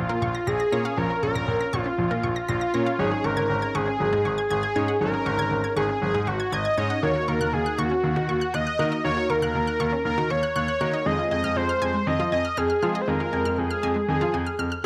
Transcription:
Already playing: F4
0.09 A#2 A#4
0.22 A#1 C#6
0.35 A#6
0.47 A#1 G#4 A#6
0.60 A#6
0.72 A#2 C#4 F4 A#4 C#5 A#6
0.85 F5
0.97 A#1 F3 C#4 F4 A#4 C#5
1.10 A#4
1.23 A#1 A#4 C#6
1.35 A#1 A#6
1.48 A#1
1.61 A#6
1.73 A#1 F4 C#6
1.86 C#4
1.98 A#1 F3
2.11 A#2 A#4
2.23 A#1 C#6
2.36 A#6
2.48 A#1 F4 A#6
2.61 A#6
2.74 A#2 C#4 F4 A#4 C#5 A#6
2.86 F5
2.99 G#1 F#3 C#4 D#4 G#4 C#5
3.12 G#4
3.24 G#1 A#4 C#6
3.37 G#1 G#6
3.50 G#1
3.62 G#6
3.75 G#1 G#4 C#6
3.87 C#4
4.00 G#1 F#3
4.13 G#2 G#4
4.25 G#1 C#6
4.38 G#6
4.50 G#1 G#4 G#6
4.63 G#6
4.76 G#2 C#4 D#4 G#4 C#5 G#6
4.88 F#5
5.01 G#1 F#3 C#4 D#4 G#4 A#4 C#5
5.14 G#4
5.26 G#1 C#6
5.39 G#1 G#6
5.51 G#1
5.64 G#6
5.76 G#1 G#4 C#6
5.89 C#4
6.02 G#1 F#3 G#4
6.14 G#2 G#4
6.27 G#1 F#4 C#6
6.40 G#6
6.52 G#1 D#5 G#6
6.65 G#6
6.77 G#2 C#4 D#4 G#4 C#5 G#6
6.90 F#5
7.03 D#2 D#3 A#3 D#4 F#4 A#4 C#5
7.15 F#4
7.28 D#2 A#4 C#6
7.41 D#2 F#6
7.53 D#2 G#4
7.66 F#6
7.78 D#2 F#4 C#6
7.91 C#4
8.04 D#2 D#3
8.16 D#3 F#4
8.29 D#2 C#6
8.41 F#6
8.54 D#2 D#5 F#6
8.67 F#6
8.79 D#3 A#3 D#4 F#4 A#4 F#6
8.92 D#5
9.04 D#2 D#3 A#3 D#4 F#4 A#4 C#5
9.17 F#4
9.29 D#2 A#4 C#6
9.42 D#2 F#6
9.55 D#2
9.67 F#6
9.80 D#2 C#6
9.92 C#4
10.05 D#2 D#3 A#4
10.18 D#3 F#4
10.30 D#2 C#5 C#6
10.43 F#6
10.56 D#2 C#5 F#6
10.68 F#6
10.81 D#3 A#3 D#4 F#4 A#4 F#6
10.93 D#5
11.06 F2 D#3 G#3 C4 F4 G#4 D#5
11.19 F4
11.31 F2 D#5 G#5
11.44 F2 F6
11.56 F2 C5
11.69 F6
11.82 F2 G#5
11.94 G#3
12.07 F2 D#3 D#5
12.19 F3 F4
12.32 F2 D#5 G#5
12.45 F6
12.57 F2 G#4 F6
12.70 F6
12.82 F3 G#3 C4 F4 G#4 F6
12.95 D#5
13.01 C5
13.08 F2 D#3 G#3 C4 F4 G#4 A#4
13.20 F4
13.33 F2 G#5
13.45 F2 F6
13.51 A#4
13.58 F2 G#4
13.70 F6
13.83 F2 G#5
13.96 G#3
14.08 F2 D#3 G#4
14.21 F3 F4
14.34 F2 G#5
14.46 F6
14.59 F2 F6
14.72 F6

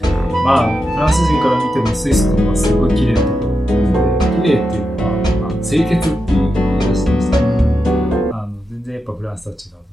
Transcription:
0.03 F1 F3 B3 D#4 A4, kick, cross-stick, closed hi-hat
0.30 F1 B4 B5, closed hi-hat
0.56 B3 D#4 A4 G5, closed hi-hat
0.81 A5, kick, closed hi-hat
1.07 C2 C3, kick, cross-stick, closed hi-hat
1.11 B5
1.33 B3 D#4 A4, closed hi-hat
1.60 closed hi-hat
1.85 F1, kick, cross-stick, closed hi-hat
2.11 E1 E3 F#3 G#3 B3 D#4, kick, closed hi-hat
2.37 G#3 B3 D#4, closed hi-hat
2.63 G#3 D#4 E4 G#4, cross-stick, closed hi-hat
2.89 B1 G#3 B3 D#4, kick, closed hi-hat
3.15 B1 B2 C#4 C#5, kick, cross-stick, closed hi-hat
3.42 B1, closed hi-hat
3.68 G#3 B3 D#4 E4 G#4 B4, closed hi-hat
3.94 C4 F#4 A4 C5, kick, closed hi-hat
4.20 D2 D3 F#3 A3 C4 E4 F#4, kick, cross-stick, closed hi-hat
4.46 A3 C4 F#4, closed hi-hat
4.72 closed hi-hat
4.98 A1 F#3 A3 C4 E4 F#4, kick, closed hi-hat
5.24 A1 A2, kick, cross-stick, closed hi-hat
5.50 A1, closed hi-hat
5.76 A3 C4 F#4, closed hi-hat
6.02 kick, cross-stick, closed hi-hat
6.28 G1 G2 F#3 B3 D4, kick, closed hi-hat
6.54 F#3 A3 B3 D4 F#4, closed hi-hat
6.80 G3 B3 D4 G4, cross-stick, closed hi-hat
7.06 D2 F#3 B3 D4, kick, closed hi-hat
7.32 D2 D3 C#4 C#5, kick, cross-stick, closed hi-hat
7.58 D2, closed hi-hat
7.85 F#3 B3 D4 F#4 G4 B4, closed hi-hat
8.11 C4 F4 A4 C5, kick, closed hi-hat

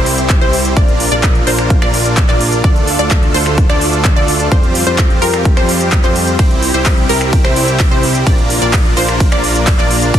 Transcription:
Already playing: C2 C3 G3 C4 E4 G4 C5
0.06 open hi-hat
0.18 closed hi-hat
0.30 kick, clap, closed hi-hat
0.41 C2 G3 C4 E4 G4 C5, closed hi-hat
0.53 open hi-hat
0.65 closed hi-hat
0.77 A#1 A#3 D4 F4 A#4 D5, kick, closed hi-hat
0.88 closed hi-hat
1.00 open hi-hat
1.12 A#1 A#3 D4 F4 A#4 D5, closed hi-hat
1.23 kick, clap, closed hi-hat
1.35 closed hi-hat
1.47 A#1 A#3 D4 F4 A#4 C5, open hi-hat
1.59 finger snap, closed hi-hat
1.70 kick, closed hi-hat
1.82 A#1 A#3 D4 F4 A#4 D5, finger snap, closed hi-hat
1.94 open hi-hat
2.06 closed hi-hat
2.17 kick, clap, closed hi-hat
2.29 A#1 A#3 D4 F4 A#4 D5, clap, closed hi-hat
2.41 open hi-hat
2.52 closed hi-hat
2.64 D2 D3 A3 F4 A4 D5, kick, closed hi-hat
2.76 closed hi-hat
2.88 open hi-hat
2.99 D2 A3 D4 F4 A4 D5, closed hi-hat
3.11 kick, clap, closed hi-hat
3.23 closed hi-hat
3.34 D2 A3 D4 F4 A4 C5, open hi-hat
3.46 finger snap, closed hi-hat
3.58 kick, closed hi-hat
3.69 D2 A3 D4 F4 A4 D5, finger snap, closed hi-hat
3.81 open hi-hat
3.93 closed hi-hat
4.05 kick, clap, closed hi-hat
4.16 D2 A3 D4 F4 A4 D5, closed hi-hat
4.28 open hi-hat
4.40 closed hi-hat
4.52 F2 G3 C4 F4 G4 C5, kick, closed hi-hat
4.63 closed hi-hat
4.75 open hi-hat
4.87 F2 G3 C4 F4 G4 C5, closed hi-hat
4.98 kick, clap, closed hi-hat
5.10 closed hi-hat
5.22 F2 G3 C4 F4 G4 A#4, open hi-hat
5.34 finger snap, closed hi-hat
5.45 kick, closed hi-hat
5.57 F2 G3 C4 F4 G4 C5, finger snap, closed hi-hat
5.69 open hi-hat
5.81 closed hi-hat
5.92 kick, clap, closed hi-hat
6.04 F2 G3 C4 F4 G4 C5, clap, closed hi-hat
6.16 open hi-hat
6.27 closed hi-hat
6.39 C2 C3 E4 G4 C5, kick, closed hi-hat, ride
6.51 closed hi-hat
6.62 open hi-hat
6.74 C2 G3 C4 E4 G4 C5, closed hi-hat
6.86 kick, clap, closed hi-hat, ride
6.98 closed hi-hat
7.09 C2 G3 C4 E4 G4 A#4, open hi-hat
7.21 finger snap, closed hi-hat
7.33 kick, closed hi-hat, ride
7.44 C2 G3 C4 E4 G4 C5, finger snap, closed hi-hat
7.56 open hi-hat
7.68 closed hi-hat
7.80 kick, clap, closed hi-hat, ride
7.91 C2 G3 C4 E4 G4 C5, closed hi-hat
8.03 open hi-hat
8.15 closed hi-hat
8.27 A#1 A#3 D4 F4 A#4 D5, kick, closed hi-hat, ride
8.38 closed hi-hat
8.50 open hi-hat
8.62 A#1 A#3 D4 F4 A#4 D5, closed hi-hat
8.73 kick, clap, closed hi-hat, ride
8.85 closed hi-hat
8.97 A#1 A#3 D4 F4 A#4 C5, open hi-hat
9.09 finger snap, closed hi-hat
9.20 kick, closed hi-hat, ride
9.32 A#1 A#3 D4 F4 A#4 D5, finger snap, closed hi-hat
9.44 open hi-hat
9.55 closed hi-hat
9.67 kick, clap, closed hi-hat, ride
9.79 A#1 A#3 D4 F4 A#4 D5, clap, closed hi-hat
9.91 open hi-hat
10.02 closed hi-hat
10.14 D2 D3 A3 D4 A4 D5, kick, closed hi-hat, ride

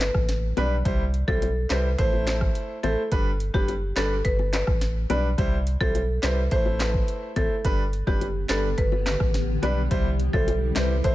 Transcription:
Already playing: G1, impact
0.00 B4, snare, clap, closed hi-hat, high bongo
0.15 A1, kick, cross-stick
0.29 snare, closed hi-hat
0.57 B1 G3 D4 B4 D5, closed hi-hat, high bongo, low bongo
0.85 C2 G3 E4 C5, kick, closed hi-hat
1.14 closed hi-hat
1.28 B1 G3 E4 A4 C5, kick, high bongo
1.42 closed hi-hat, high bongo
1.70 C2 G3 E4 B4 C5, snare, clap, closed hi-hat
1.98 A1 A3 E4 C5, kick, closed hi-hat
2.13 high bongo
2.27 C5, snare, clap, closed hi-hat, high bongo
2.41 kick, cross-stick
2.55 closed hi-hat
2.83 A1 A3 E4 A4 C5, closed hi-hat, high bongo, low bongo
3.12 G1 G3 D4 B4, kick, closed hi-hat
3.40 closed hi-hat
3.54 F#1 G3 D4 G4 B4, kick, high bongo
3.68 closed hi-hat, high bongo
3.96 G1 G3 D4 A4 B4, snare, clap, closed hi-hat
4.25 G1 B4, kick, closed hi-hat
4.39 high bongo
4.53 B4, snare, clap, closed hi-hat, high bongo
4.67 A1, kick, cross-stick
4.81 snare, closed hi-hat
5.10 B1 G3 D4 B4 D5, closed hi-hat, high bongo, low bongo
5.38 C2 G3 E4 C5, kick, closed hi-hat
5.67 closed hi-hat
5.80 B1 G3 E4 A4 C5, kick, high bongo
5.95 closed hi-hat, high bongo
6.23 C2 G3 E4 B4 C5, snare, clap, closed hi-hat
6.51 A1 A3 E4 C5, kick, closed hi-hat
6.66 high bongo
6.80 B4, snare, clap, closed hi-hat, high bongo
6.94 kick
7.08 closed hi-hat
7.36 A1 A3 E4 A4 C5, kick, closed hi-hat, high bongo, low bongo
7.65 G1 D3 G3 B3 D4 G4 B4, kick, closed hi-hat
7.93 closed hi-hat
8.07 F#1 G3 D4 G4 B4, kick, high bongo
8.21 closed hi-hat, high bongo
8.49 G1 G3 D4 A4 B4, snare, clap, closed hi-hat
8.78 G1 B4, kick, closed hi-hat
8.92 high bongo
9.06 B4, snare, clap, closed hi-hat, high bongo
9.20 A1, kick, cross-stick
9.34 snare, closed hi-hat
9.62 B1 G3 D4 B4 D5, closed hi-hat, high bongo, low bongo
9.91 C2 G3 C4 E4 C5, kick, closed hi-hat
10.20 closed hi-hat
10.33 B1 G3 E4 A4 C5, kick, high bongo
10.48 closed hi-hat, high bongo
10.75 C2 G3 E4 B4 C5, snare, clap, closed hi-hat
11.04 A1 A3 E4 C5, kick, closed hi-hat

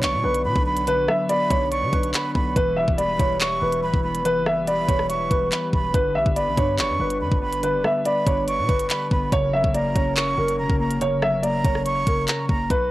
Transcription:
Already playing: D3 F#3 B3 D4 B4 C#5, impact
0.03 A#1 D5 C#6, clap, closed hi-hat
0.13 B2
0.24 B1 D3 B4
0.34 closed hi-hat
0.45 B2 B5
0.56 B1, kick
0.66 B3 B5
0.77 closed hi-hat
0.87 D3 B4, closed hi-hat
0.98 A#1
1.08 F#3 E5, cross-stick
1.29 B3 D5 B5, closed hi-hat
1.50 B1 D4 C#5, kick, closed hi-hat
1.72 D5 C#6, closed hi-hat
1.82 D3
1.92 B1 D3 B4, kick, closed hi-hat
2.03 closed hi-hat
2.14 B5, clap, closed hi-hat
2.35 B1 B3 B5, kick
2.56 E1 E3 G3 E4 B4, kick, closed hi-hat
2.76 G3 E5
2.88 E1, kick
2.98 B3 D5 B5, closed hi-hat
3.19 E1 E4 C#5, kick, closed hi-hat
3.40 E5 C#6, clap, closed hi-hat
3.62 E1 E3 B4
3.72 closed hi-hat
3.83 D1 B5
3.94 E1, kick
4.04 B3 B5
4.15 closed hi-hat
4.25 E3 B4, closed hi-hat
4.36 F#1
4.46 G3 E5, cross-stick
4.62 E1
4.67 B3 D5 B5, closed hi-hat
4.88 E1 E4 C#5, kick, closed hi-hat
4.99 cross-stick
5.09 E5 C#6, closed hi-hat
5.30 E1 E3 B4, kick, closed hi-hat
5.52 B5, clap, closed hi-hat
5.73 E1 B3 B5, kick
5.94 G1 D3 D4 B4, kick, closed hi-hat
6.15 A#1 G3 E5
6.26 G1, kick
6.36 B3 D5 B5, closed hi-hat
6.47 A#1
6.57 G2 D4 C#5, kick, closed hi-hat
6.79 F#1 D5 C#6, clap, closed hi-hat
6.89 G2
7.00 G1 D3 B4
7.10 closed hi-hat
7.21 G2 B5
7.32 G1, kick
7.42 B3 B5
7.53 closed hi-hat
7.63 D3 B4, closed hi-hat
7.74 F#1
7.84 G3 E5, cross-stick
8.05 B3 D5 B5, closed hi-hat
8.26 G1 D4 C#5, kick, closed hi-hat
8.48 D5 C#6, closed hi-hat
8.58 B2
8.68 G1 D3 B4, kick, closed hi-hat
8.79 closed hi-hat
8.90 B5, clap, closed hi-hat
9.11 G1 B3 B5, kick
9.32 F#1 C#3 F#3 A#3 C#4 A#4 C#5, kick, closed hi-hat
9.53 F#3 E5
9.64 F#1, kick
9.74 A#3 D5 A#5, closed hi-hat
9.95 F#1 C#4 C#5, kick, closed hi-hat
10.17 C#5 C#6, clap, closed hi-hat
10.38 F#1 C#3 A#4
10.48 closed hi-hat
10.59 E1 A#5
10.70 F#1, kick
10.80 A#3 A#5
10.91 closed hi-hat
11.01 C#3 C#5, closed hi-hat
11.12 G1
11.22 F#3 E5, cross-stick
11.38 F#1
11.43 A#3 D5 A#5, closed hi-hat
11.64 F#1 C#4 C#5, kick, closed hi-hat
11.75 cross-stick
11.85 C#5 C#6, closed hi-hat
12.07 F#1 C#3 A#4, kick, closed hi-hat
12.28 A#5, clap, closed hi-hat
12.49 F#1 A#3 A#5, kick
12.70 B1 B4, kick, closed hi-hat

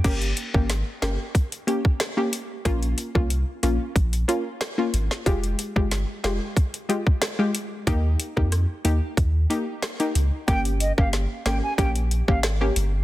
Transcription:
0.04 G1 A#3 C#4 G4, kick, closed hi-hat, crash
0.22 closed hi-hat
0.37 closed hi-hat
0.54 G#1 A#3 C#4 G4, kick
0.70 snare, closed hi-hat
1.02 G1 A#3 C#4 G4, cross-stick, snare, closed hi-hat
1.35 kick, closed hi-hat
1.52 closed hi-hat
1.67 A#3 C#4 G4, closed hi-hat
1.85 kick
2.00 cross-stick, snare, closed hi-hat
2.17 A#3 C#4 G4
2.33 closed hi-hat
2.65 A#1 A#3 C#4 F4, kick, closed hi-hat
2.83 closed hi-hat
2.98 closed hi-hat
3.15 C2 A#3 C#4 F4, kick
3.30 closed hi-hat
3.63 A#1 A#3 C#4 F4, closed hi-hat
3.96 A#1, kick, closed hi-hat
4.13 closed hi-hat
4.28 A#3 C#4 F4, closed hi-hat
4.61 cross-stick, snare, closed hi-hat
4.78 A#3 C#4 F4
4.94 G#1, closed hi-hat
5.11 snare
5.26 F1 G#3 F4 G4, kick, closed hi-hat
5.44 closed hi-hat
5.59 closed hi-hat
5.76 G1 G#3 F4 G4, kick
5.91 snare, closed hi-hat
6.24 F1 G#3 F4 G4, cross-stick, snare, closed hi-hat
6.57 kick, closed hi-hat
6.74 closed hi-hat
6.89 G#3 F4 G4, closed hi-hat
7.07 kick
7.22 cross-stick, snare, closed hi-hat
7.39 G#3 F4 G4
7.55 closed hi-hat
7.87 D#2 A#3 D#4 G4, kick, closed hi-hat
8.20 closed hi-hat
8.37 F2 A#3 D#4 G4, kick
8.52 cross-stick, closed hi-hat
8.85 D#2 A#3 D#4 G4, closed hi-hat
9.17 D#2, kick, closed hi-hat
9.50 A#3 D#4 G4, closed hi-hat
9.82 cross-stick, snare, closed hi-hat
10.00 A#3 D#4 G4, closed hi-hat
10.15 C#2, closed hi-hat
10.48 G1 A#3 C#4 G4 G5, kick, closed hi-hat
10.65 closed hi-hat
10.80 D#5, closed hi-hat
10.98 G1 A#3 C#4 G4 F5, kick
11.13 snare, closed hi-hat
11.46 G#1 A#3 C#4 G4 G5, cross-stick, snare, closed hi-hat
11.63 G#5
11.78 A#1 A#3 C#4 G4 G5, kick, closed hi-hat
11.96 closed hi-hat
12.11 closed hi-hat
12.28 G#1 A#3 C#4 G4 F5, kick
12.43 cross-stick, snare, closed hi-hat
12.61 A#3 C#4 G4
12.76 G1, closed hi-hat

